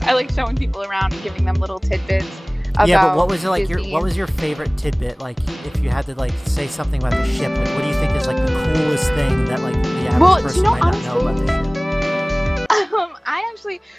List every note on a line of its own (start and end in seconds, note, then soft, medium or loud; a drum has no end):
0.02 snare loud
0.02 closed hi-hat medium
0.19 closed hi-hat medium
0.29 0.43 G1 medium
0.29 kick medium
0.29 closed hi-hat medium
0.46 0.55 G1 medium
0.46 closed hi-hat soft
0.57 0.70 A1 medium
0.57 kick loud
0.57 closed hi-hat medium
0.74 closed hi-hat medium
0.84 closed hi-hat medium
1.01 1.09 G1 loud
1.01 kick medium
1.01 closed hi-hat medium
1.11 snare loud
1.11 closed hi-hat medium
1.28 1.32 E2 soft
1.28 closed hi-hat soft
1.38 1.60 E2 medium
1.38 kick medium
1.38 closed hi-hat medium
1.55 kick medium
1.55 closed hi-hat medium
1.66 1.73 C2 soft
1.66 closed hi-hat medium
1.83 1.91 C2 medium
1.83 closed hi-hat medium
1.93 kick medium
1.93 snare medium
1.93 closed hi-hat medium
2.10 2.19 E2 medium
2.10 kick medium
2.10 closed hi-hat medium
2.20 snare loud
2.20 closed hi-hat medium
2.37 closed hi-hat medium
2.47 2.61 E1 medium
2.47 closed hi-hat medium
2.64 2.73 F#1 medium
2.64 closed hi-hat medium
2.75 2.97 E1 medium
2.75 kick loud
2.75 closed hi-hat medium
2.92 closed hi-hat medium
3.02 closed hi-hat medium
3.19 3.27 E1 medium
3.19 closed hi-hat medium
3.29 snare loud
3.29 closed hi-hat medium
3.46 closed hi-hat soft
3.57 3.79 E1 medium
3.57 closed hi-hat medium
3.73 kick medium
3.73 closed hi-hat medium
3.84 3.91 G1 soft
3.84 closed hi-hat medium
4.01 4.09 G1 medium
4.01 closed hi-hat medium
4.11 kick medium
4.11 snare medium
4.11 closed hi-hat medium
4.28 4.37 E1 medium
4.28 kick loud
4.28 closed hi-hat medium
4.38 snare loud
4.38 closed hi-hat medium
4.55 closed hi-hat medium
4.66 4.79 G1 medium
4.66 kick medium
4.66 closed hi-hat medium
4.83 4.91 F#1 medium
4.83 closed hi-hat medium
4.93 5.07 E1 loud
4.93 kick loud
4.93 closed hi-hat medium
5.10 closed hi-hat soft
5.20 closed hi-hat medium
5.37 5.46 E1 loud
5.37 kick medium
5.37 closed hi-hat medium
5.47 snare loud
5.47 closed hi-hat medium
5.64 5.69 B1 soft
5.64 closed hi-hat medium
5.75 5.97 B1 medium
5.75 kick medium
5.75 closed hi-hat medium
5.92 kick medium
5.92 closed hi-hat medium
6.02 6.09 G1 soft
6.02 closed hi-hat medium
6.19 6.27 G1 medium
6.19 closed hi-hat medium
6.29 kick medium
6.29 snare medium
6.29 closed hi-hat medium
6.46 6.55 B1 medium
6.46 kick loud
6.46 closed hi-hat medium
6.57 snare loud
6.57 closed hi-hat medium
6.74 closed hi-hat medium
6.84 6.98 A1 medium
6.84 closed hi-hat medium
7.01 7.09 G1 loud
7.01 closed hi-hat medium
7.10 7.33 A1 loud
7.10 9.25 E3 medium
7.10 9.25 G3 medium
7.10 9.26 A3 medium
7.10 11.16 C4 medium
7.10 9.26 C4 medium
7.10 9.26 G4 medium
7.10 7.24 E5 loud
7.10 12.66 G5 medium
7.10 9.27 A5 medium
7.10 11.16 E6 medium
7.10 kick loud
7.10 closed hi-hat medium
7.10 crash loud
7.10 tambourine medium
7.28 closed hi-hat medium
7.38 8.23 D5 loud
7.38 closed hi-hat medium
7.38 tambourine medium
7.55 7.64 G1 loud
7.55 closed hi-hat medium
7.66 snare loud
7.66 closed hi-hat medium
7.66 tambourine loud
7.83 closed hi-hat medium
7.93 8.15 G1 loud
7.93 open hi-hat medium
7.93 tambourine medium
8.10 kick loud
8.10 closed hi-hat medium
8.20 8.27 A1 soft
8.20 8.50 C5 loud
8.20 closed hi-hat medium
8.20 tambourine medium
8.37 8.46 A1 medium
8.37 closed hi-hat medium
8.47 9.30 B4 loud
8.47 kick loud
8.47 snare medium
8.47 closed hi-hat medium
8.47 tambourine medium
8.64 8.73 E1 medium
8.64 kick loud
8.64 closed hi-hat medium
8.75 snare loud
8.75 closed hi-hat medium
8.75 tambourine loud
8.92 closed hi-hat medium
9.02 9.16 G1 medium
9.02 kick medium
9.02 closed hi-hat medium
9.19 9.28 G1 loud
9.19 closed hi-hat medium
9.29 9.43 A1 loud
9.29 11.16 E3 medium
9.29 11.16 G3 medium
9.29 11.17 A3 medium
9.29 11.17 C4 medium
9.29 9.59 G4 loud
9.29 11.17 G4 medium
9.29 12.66 B5 medium
9.29 kick loud
9.29 closed hi-hat medium
9.29 tambourine medium
9.46 closed hi-hat medium
9.57 11.21 A4 medium
9.57 closed hi-hat medium
9.57 tambourine medium
9.74 9.82 G1 loud
9.74 kick loud
9.74 closed hi-hat medium
9.84 snare loud
9.84 closed hi-hat medium
9.84 tambourine loud
10.01 10.05 E2 soft
10.01 closed hi-hat medium
10.11 10.33 E2 medium
10.11 kick loud
10.11 open hi-hat medium
10.11 tambourine medium
10.28 kick loud
10.28 closed hi-hat medium
10.38 10.45 C2 soft
10.38 closed hi-hat medium
10.38 tambourine medium
10.55 10.64 C2 medium
10.55 closed hi-hat medium
10.65 kick medium
10.65 snare medium
10.65 closed hi-hat medium
10.65 tambourine medium
10.82 10.91 E2 medium
10.82 kick loud
10.82 closed hi-hat medium
10.93 snare loud
10.93 closed hi-hat medium
10.93 tambourine loud
11.10 closed hi-hat medium
11.20 11.34 E1 loud
11.20 12.66 E3 medium
11.20 12.66 G3 medium
11.20 12.66 B3 medium
11.20 12.66 D4 medium
11.20 11.29 F#4 medium
11.20 12.66 D5 medium
11.20 12.66 E6 medium
11.20 closed hi-hat medium
11.29 12.66 G4 medium
11.37 11.46 F#1 medium
11.37 closed hi-hat medium
11.47 11.70 E1 loud
11.47 11.61 E5 loud
11.47 kick loud
11.47 closed hi-hat medium
11.47 tambourine medium
11.64 closed hi-hat medium
11.75 12.59 D5 loud
11.75 closed hi-hat medium
11.75 tambourine medium
11.92 12.00 E1 medium
11.92 closed hi-hat medium
12.02 snare loud
12.02 closed hi-hat medium
12.02 tambourine loud
12.19 closed hi-hat medium
12.29 12.51 E1 loud
12.29 open hi-hat medium
12.29 tambourine medium
12.46 kick loud
12.46 closed hi-hat medium
12.56 12.64 G1 soft
12.56 12.66 B4 loud
12.56 closed hi-hat medium
12.56 tambourine medium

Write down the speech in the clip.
I like showing people around and giving them little tidbits. About yeah, but what was it like your what was your favorite tidbit? Like, if you had to like say something about the ship, like what do you think is like the coolest thing that like the average Well, do you person know, might not know about the ship? Um, I actually